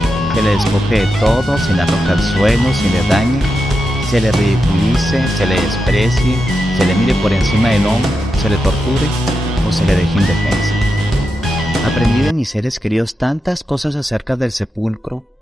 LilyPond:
<<
  \new Staff \with { instrumentName = "Lead electric guitar" } { \time 4/4 \key cis \minor \tempo 4 = 97 cis''4 r8 fis''16 fis''4 gis''8 fis''8 b''16~ | b''16 cis'''4~ cis'''16 cis'''2 r8 | gis''4 gis''8 b''8 cis'''8 b''8 cis'''8 cis'''8~ | cis'''2~ cis'''8 r4. |
r8 b''2 gis''16 b''8 gis''8. | }
  \new Staff \with { instrumentName = "Synth drone" } { \clef bass \time 4/4 \key cis \minor <cis dis gis>1~ | <cis dis gis>1~ | <cis dis gis>1~ | <cis dis gis>1~ |
<cis dis gis>1 | }
  \new Staff \with { instrumentName = "Distorted electric guitar" } { \clef bass \time 4/4 \key cis \minor e,8 gis,4. cis,8 e,4 gis,8 | cis,8 gis,8 cis,8 cis,4 b,4 e,8~ | e,8 gis,4 b,4 fis,4 g,8 | cis,8 gis,8 cis,8 cis,4 b,4 e,8~ |
e,8 gis,4. cis,8 e,4 gis,8 | }
  \new Staff \with { instrumentName = "Distorted electric guitar" } { \clef bass \time 4/4 \key cis \minor e,8 gis,4. cis,8 e,4 gis,8 | cis,8 gis,8 cis,8 cis,4 b,4 e,8~ | e,8 gis,4 b,4 fis,4 g,8 | cis,8 gis,8 cis,8 cis,4 b,4 e,8~ |
e,8 gis,4. cis,8 e,4 gis,8 | }
  \new Staff \with { instrumentName = "Fingered electric bass" } { \clef bass \time 4/4 \key cis \minor e,,8 gis,,4. cis,,8 e,,4 gis,,8 | cis,,8 gis,,8 cis,,8 cis,,4 b,,4 e,,8~ | e,,8 gis,,4 b,,4 fis,,4 g,,8 | cis,,8 gis,,8 cis,,8 cis,,4 b,,4 e,,8~ |
e,,8 gis,,4. cis,,8 e,,4 gis,,8 | }
  \new DrumStaff \with { instrumentName = "Drums" } \drummode { \time 4/4 <hh bd>8 <hh sn>8 <hh sn>8 <hh bd>16 <hh sn>16 <hh bd>16 hh16 hh8 <hh sn>8 <hh bd>16 sn16 | <hh bd>16 hh16 hh16 hh16 <hh sn>16 hh16 <hh bd>16 <hh sn>16 <hh bd>16 hh16 hh16 hh16 <hh sn>16 hh16 <hh bd>16 <hh sn>16 | <hh bd>8 <hh sn>8 <hh sn>8 <hh bd>16 hh16 <hh bd>16 hh16 hh8 <hh sn>8 <hh bd>8 | <cymc bd>16 hh16 <hh sn>16 hh16 <hh sn>16 hh16 <hh bd>16 hh16 <hh bd>16 hh16 hh16 hh16 <hh sn>16 hh16 <hh bd>16 <hh sn>16 |
<hh bd>8 <hh sn>8 <hh sn>8 <hh bd>16 <hh sn>16 <hh bd>16 hh16 hh8 <hh sn>8 <hh bd>16 sn16 | }
>>